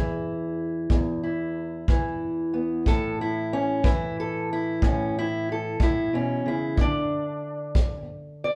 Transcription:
Already playing: E2 E3 E4 G#4
0.90 E2, kick
1.23 E4
1.88 E3 E4, kick
2.54 B3
2.86 A2 A4, kick
3.21 E4
3.53 C#4
3.84 E3 E4, kick
4.20 A4
4.53 E4
4.82 A2 C#4, kick
5.19 E4
5.52 A4
5.80 A2 E4, kick
6.13 B2 C#4
6.46 C#3 E4
6.77 D3 D4, kick
7.75 kick
8.44 D5

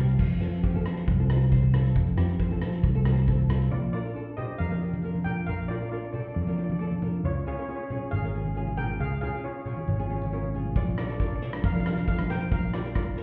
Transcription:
Already playing: C2 C4 F4 G4 F5
0.08 closed hi-hat
0.19 F2, kick, crash
0.40 F2 C4 F4 A4, closed hi-hat
0.53 closed hi-hat
0.63 C4 F4 G4, kick, closed hi-hat
0.74 C4 F4 A4, high conga
0.86 C4 F4 C5, cross-stick, closed hi-hat
0.97 closed hi-hat
1.07 C2, kick, closed hi-hat, high conga
1.19 C4 F4 A4
1.29 C4 F4 C5, cross-stick, closed hi-hat
1.41 closed hi-hat
1.51 C4 F4 C5, kick, closed hi-hat, low conga
1.63 high conga
1.73 C4 F4 A4, cross-stick, closed hi-hat, low conga
1.85 closed hi-hat
1.96 F2, kick, closed hi-hat
2.17 F2 C4 F4 G4, cross-stick, closed hi-hat
2.29 closed hi-hat
2.39 C4 F4 C5, kick, closed hi-hat
2.51 C4 F4 A4, high conga
2.61 C4 F4 A4, cross-stick, closed hi-hat, low conga
2.73 closed hi-hat
2.83 C2, kick, closed hi-hat, high conga
2.95 C4 F4 A4
3.05 C4 F4 C5, cross-stick, closed hi-hat
3.17 closed hi-hat
3.27 C4 F4 A4, kick, closed hi-hat, low conga
3.39 high conga
3.49 C4 F4 A4, cross-stick, closed hi-hat, low conga
3.61 closed hi-hat
3.71 A#1 F4 D5
3.93 D4 F4 A#4 D5
4.05 D4 F4 A#4
4.15 D4 F4 A4
4.37 D4 F4 G4 C5 D#5, low conga
4.58 F2 A#4 F5
4.71 D4 F4 A#4, high conga
4.81 D4 F4 G4
4.94 high conga
5.04 D4 F4 A#4
5.15 high conga
5.24 D4 F4 A#4 G5, low conga
5.46 A#1 A#4 F5
5.68 D4 F4 A#4 D5
5.81 D4 F4 A#4
5.89 D4 F4 A#4 D5
5.97 D5
6.05 D5
6.13 D4 F4 A4 D5, low conga
6.20 D5
6.28 D5
6.35 F2 D5
6.42 D5
6.47 D4 F4 A#4 D5, high conga
6.57 D4 F4 G4 D5
6.64 D5
6.70 D5, high conga
6.79 D4 F4 A4 D5
6.87 D5
6.92 high conga
7.02 D4 F4 A#4, low conga
7.24 C#2 F4 C#5
7.46 C#4 F4 G#4 C#5
7.55 C#4 F4 A#4 C#5
7.62 C#5
7.68 C#4 F4 G#4 C#5
7.76 C#5
7.83 C#5
7.90 C#4 F4 G#4 C#5, low conga
7.97 C#5
8.11 G#1 G#4 F5
8.23 C#4 F4 A#4, high conga
8.34 C#4 F4 G#4
8.45 high conga
8.56 C#4 F4 G#4
8.67 high conga
8.77 C#4 F4 G#4 A#4 G5, low conga
9.00 C#2 G#4 F5
9.21 C#4 F4 G#4 F5, low conga
9.34 C#4 F4 G#4
9.44 C#4 F4 G#4 C#5
9.53 C#5
9.60 C#5
9.65 C#4 F4 G#4 C#5, low conga
9.73 C#5, high conga
9.81 C#5
9.88 G#1 C#5, high conga
9.96 C#4 F4 C#5, high conga
10.00 G#4
10.04 C#5
10.10 C#4 F4 G#4 C#5
10.18 C#5, high conga
10.26 C#5
10.32 C#4 F4 A#4 C#5
10.41 C#5, high conga
10.54 C#4 F4 G#4, low conga
10.66 low conga
10.76 A#1 F4 D5, kick, closed hi-hat
10.98 D4 F4 A#4 D5, cross-stick, closed hi-hat
11.07 D4 F4 A4 D5, closed hi-hat
11.14 D5
11.20 D4 F4 A#4 D5, kick, closed hi-hat
11.28 D5
11.36 D5
11.42 D4 F4 A4 D5, closed hi-hat, low conga
11.50 D5, cross-stick, closed hi-hat
11.64 F2 A#4 F5, kick, closed hi-hat
11.73 D4 F4 A#4 F5, high conga
11.80 F5
11.86 D4 F4 A#4 F5, cross-stick, closed hi-hat
11.94 F5, closed hi-hat, high conga
12.01 F5
12.07 D4 F4 A4 F5, kick, closed hi-hat
12.17 F5, cross-stick, high conga
12.30 D4 F4 A#4 C5 G5, closed hi-hat, low conga
12.41 closed hi-hat
12.51 A#1 A#4 F5, kick, closed hi-hat
12.74 D4 F4 G4 D5, cross-stick, closed hi-hat
12.85 D4 F4 A#4, closed hi-hat
12.95 D4 F4 A#4 D5, kick, cross-stick, closed hi-hat
13.17 D4 F4 A#4, closed hi-hat

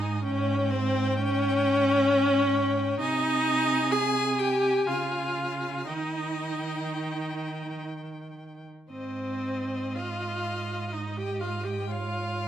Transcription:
Already playing: G#2 D#4 D#5 G#5
0.24 C#4 C#5 G5
0.70 C4 C5
1.17 C#4 C#5
3.00 C3 D#4 D#5 G#5
3.92 G#4 G#5
4.39 G4 G5
4.87 C#3 F4 F5
5.87 D#3 D#4 D#5 G5
8.90 G#2 C4 C5 D#5
9.96 F4 F5
10.93 D#4 D#5
11.17 G4 G5
11.41 F4 F5
11.64 G4 G5
11.90 F4 C#5 F5

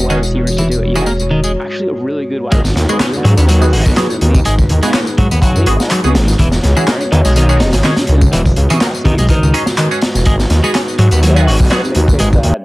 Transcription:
Already playing: E1 G#3 F#4 C#5
0.10 D#3 C#4 F#4 G#4, tambourine
0.23 tambourine
0.47 tambourine
0.58 E3, tambourine
0.71 tambourine
0.95 E3 C#4 F#4 G#4, tambourine
1.06 A#3, tambourine
1.20 tambourine
1.31 D#3
1.44 G#3, tambourine
2.52 G#1 G#3 D#4 F#4 B4, kick, closed hi-hat, tambourine
2.65 snare, tambourine
2.76 D#2, snare, closed hi-hat
2.89 G#3 B3 F#4 G#4, tambourine
3.00 C#4, snare, clap, closed hi-hat, tambourine
3.13 tambourine
3.24 G#2 F#3, closed hi-hat
3.37 D#2 B3, closed hi-hat, tambourine
3.49 F#3, closed hi-hat, tambourine
3.61 B3 F#4 G#4, tambourine
3.73 G#1 F#4, open hi-hat
3.86 B1, kick, tambourine
3.97 F#3 B3 F#4 G#4, snare, clap, closed hi-hat, tambourine
4.10 tambourine
4.21 D#2, closed hi-hat
4.34 kick, tambourine
4.45 G#1 G#3 G#4, closed hi-hat, tambourine
4.59 kick, tambourine
4.69 D#2, closed hi-hat
4.83 G#3 B3 F#4 G#4, closed hi-hat, tambourine
4.94 C#4, snare, clap, closed hi-hat, tambourine
5.07 tambourine
5.18 G#2 F#3, kick, closed hi-hat
5.31 D#2 B3, closed hi-hat, tambourine
5.42 F#3, kick, closed hi-hat, tambourine
5.56 F#2, tambourine
5.66 G#1 B3 F#4 G#4, closed hi-hat
5.80 snare, tambourine
5.91 F#3, clap, closed hi-hat, tambourine
6.04 C#2 B3 F#4 G#4, tambourine
6.15 G#1, snare, closed hi-hat
6.28 snare, tambourine
6.39 E1 E3 F#4 C#5, kick, closed hi-hat, tambourine
6.52 snare, tambourine
6.63 C#2, snare, closed hi-hat
6.76 E3 C#4 F#4 G#4, tambourine
6.87 A#3, snare, clap, closed hi-hat, tambourine
7.01 tambourine
7.12 E2 D#3, closed hi-hat
7.25 B1 G#3, closed hi-hat, tambourine
7.36 D#3, closed hi-hat, tambourine
7.49 C#4 F#4 G#4, tambourine
7.60 E1 D#4, snare, closed hi-hat
7.73 G#1, snare, closed hi-hat, tambourine
7.84 D#3 C#4 F#4 G#4, snare, clap, closed hi-hat, tambourine
7.96 snare, closed hi-hat, tambourine
8.07 C#2, closed hi-hat
8.21 kick, tambourine
8.32 E1 E3 B4, closed hi-hat, tambourine
8.46 kick, tambourine
8.56 C#2, closed hi-hat
8.70 E3 C#4 F#4 G#4, closed hi-hat, tambourine
8.81 A#3, snare, clap, closed hi-hat, tambourine
8.95 tambourine
9.05 E2 D#3, kick, closed hi-hat
9.18 B1 G#3, closed hi-hat, tambourine
9.29 D#3, kick, closed hi-hat, tambourine
9.42 C#2, tambourine
9.54 C#4 D#4 F#4 G#4, closed hi-hat
9.66 snare, tambourine
9.77 D#3, clap, closed hi-hat, tambourine
9.91 C#4 F#4 G#4, tambourine
10.01 snare, closed hi-hat
10.14 E1, snare, tambourine
10.25 G#1 G#3 D#4, kick, closed hi-hat, tambourine
10.39 snare, tambourine
10.50 D#2, snare, closed hi-hat
10.64 G#3 B3 F#4 G#4, tambourine
10.75 C#4, snare, clap, closed hi-hat, tambourine
10.88 tambourine
10.98 G#2 F#3, closed hi-hat
11.11 D#2 B3, closed hi-hat, tambourine
11.23 F#3, closed hi-hat, tambourine
11.36 B3 F#4 G#4, tambourine
11.47 G#1 F#4, open hi-hat
11.60 B1, kick, tambourine
11.70 F#3 B3 F#4 G#4, snare, clap, closed hi-hat, tambourine
11.85 tambourine
11.95 D#2, closed hi-hat
12.08 kick, tambourine
12.19 G#1 G#3, closed hi-hat, tambourine
12.33 kick, tambourine
12.43 D#2, closed hi-hat

